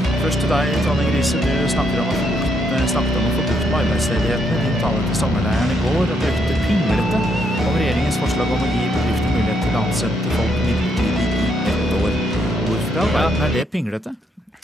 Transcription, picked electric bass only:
\new Staff \with { instrumentName = "Picked electric bass" } { \clef bass \time 4/4 \key b \minor \tempo 4 = 88 b,,,4 d,,4 fis,,4 fis,,4 | b,,,4 d,,4 fis,,8 a,,8 gis,,4 | b,,,4 d,,4 a,,4 d,,4 | b,,,4 d,,4 a,,4 d,,4 |
b,,,4 d,,4 a,,4 d,,4 | }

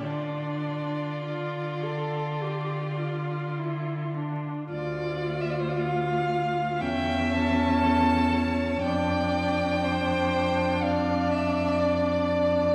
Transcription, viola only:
\new Staff \with { instrumentName = "Viola" } { \time 4/4 \key d \minor \tempo 4 = 59 d'4 f'8 a'8 g'8 f'8 e'8 d'8 | f'2 cis'2 | d'1 | }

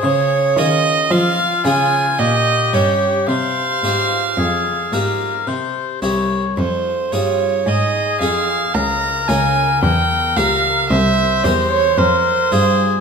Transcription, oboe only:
\new Staff \with { instrumentName = "Oboe" } { \time 3/4 \key c \phrygian \tempo 4 = 56 aes'8. r16 f'4 g'4 | c''4 aes'8 bes'8 c''8 des''8 | r4 aes'4 bes'4~ | bes'4 c''4 bes'8 aes'8 | }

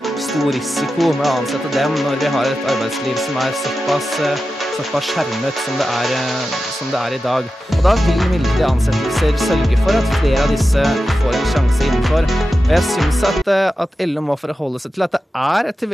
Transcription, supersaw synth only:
\new Staff \with { instrumentName = "Supersaw synth" } { \time 4/4 \key e \mixolydian \tempo 4 = 125 <a cis' fis' b'>8 <a cis' fis' cis''>8 r8 <a cis' fis' cis''>8 r8 <a cis' fis' cis''>4 <a cis' fis' cis''>8~ | <a cis' fis' cis''>8 <a cis' fis' cis''>8 r8 <a cis' fis' cis''>8 r8 <a cis' fis' cis''>4 <a d' fis' cis''>8~ | <a d' fis' cis''>8 <a d' fis' cis''>8 r8 <a d' fis' cis''>8 r8 <a d' fis' cis''>4 <a d' fis' cis''>8~ | <a d' fis' cis''>8 <a d' fis' cis''>8 r8 <a d' fis' cis''>8 r2 |
r8 <a e' gis' cis''>8 r8 <a e' gis' cis''>8 r8 <a e' gis' cis''>4 <a e' gis' cis''>8~ | <a e' gis' cis''>8 <a e' gis' cis''>8 r8 <a e' gis' cis''>8 r8 <a e' gis' cis''>4 <gis e' fis' b'>8~ | <gis e' fis' b'>8 <gis e' fis' b'>8 r8 <gis e' fis' b'>8 r8 <gis e' fis' b'>4 <gis e' fis' b'>8 | }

